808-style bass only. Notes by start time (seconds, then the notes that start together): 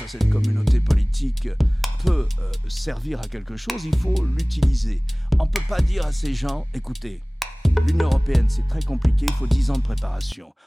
Already playing: F#1
0.21 G#2
0.67 G#1
0.91 D#1
1.60 D#1
2.07 D#1
3.93 A#1
4.63 D#1
5.32 D#1
5.79 D#1
6.72 C#1
7.65 D#2
8.12 D#1
8.35 F#1
9.05 F#1
9.51 F#1